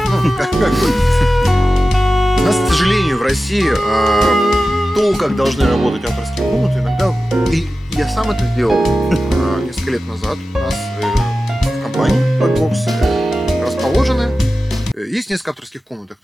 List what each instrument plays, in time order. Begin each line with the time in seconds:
0.04 upright bass B1, tenor saxophone G4, ride
0.36 tenor saxophone F#4, muted upright bass stroke
0.52 upright bass G1, grand piano E3 A3 D4 F#4, tenor saxophone G4, hi-hat pedal, ride
0.83 tenor saxophone B4, ride
0.98 upright bass E1
1.44 upright bass F#1, tenor saxophone F#4, hi-hat pedal, ride
1.76 ride
1.91 upright bass G1, tenor saxophone F#4, ride
2.36 upright bass A1, grand piano G3 C#4 F#4 A4, hi-hat pedal, ride
2.68 tenor saxophone G4, muted upright bass stroke, kick, crash
2.82 upright bass B1
3.12 muted upright bass stroke
3.28 upright bass C#2, hi-hat pedal, ride
3.60 tenor saxophone G#4, ride
3.74 upright bass D2, ride
4.06 ride
4.21 upright bass D#2, grand piano G#3 B3 D4 F4, snare, hi-hat pedal, ride
4.52 kick, ride
4.66 upright bass F2
4.97 muted upright bass stroke, ride
5.12 upright bass D2, hi-hat pedal, high tom
5.30 high tom
5.44 snare
5.60 upright bass D#2, grand piano D#3 G#3 C#4 F#4, kick, crash
6.06 upright bass C#2, hi-hat pedal, ride
6.10 grand piano F5
6.37 grand piano F3 A#3 D#4 G#4, ride
6.41 grand piano D#5
6.53 upright bass C2
6.87 grand piano F#5
6.99 upright bass A#1, hi-hat pedal, ride
7.31 grand piano F#3 C4 F4 A#4, ride
7.46 upright bass F#1, ride
7.92 upright bass G#1, grand piano F#5, hi-hat pedal, ride
8.23 grand piano F5, ride
8.38 upright bass A#1, ride
8.69 grand piano F3 A#3 D#4 G#4 G#5, muted upright bass stroke
8.85 upright bass C#2, hi-hat pedal, ride
9.16 ride
9.31 upright bass D#2, grand piano C#3 F#3 C4 F4, ride
9.77 upright bass F2, hi-hat pedal, ride
10.23 upright bass F#2, ride
10.55 grand piano C#5, kick
10.69 upright bass G#2, grand piano F5, hi-hat pedal, ride
11.02 grand piano A#5, ride
11.15 upright bass A#2, ride
11.20 grand piano G#5
11.47 grand piano F5, ride
11.61 upright bass C#3, hi-hat pedal, ride
11.66 grand piano C#5
11.94 grand piano D#3 G#3 C#4 F#4 A#4, ride
12.08 upright bass C3, grand piano C5, ride
12.40 grand piano F3 A#3 D#4 G#4 C#5
12.55 upright bass A#2, grand piano D#5, floor tom, hi-hat pedal
12.71 high tom
12.87 grand piano F5, snare
13.01 upright bass D#2, grand piano F3 A#3 D#4 G#4 F#5, kick, crash
13.32 grand piano F5, ride
13.48 upright bass F2, grand piano D#5, hi-hat pedal, ride
13.64 snare
13.78 grand piano C#5, snare, ride
13.94 upright bass C#2, grand piano C5, ride
14.39 upright bass G#1, hi-hat pedal, ride
14.71 snare, ride
14.86 upright bass A#1, ride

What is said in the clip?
Ну, как, как бы. У нас, к сожалению, в России а, то, как должны работать авторские комнаты, иногда... И, и я сам это делал а, несколько лет назад. У нас э, в компании Blackbox э, расположены... э, есть несколько авторских комнат.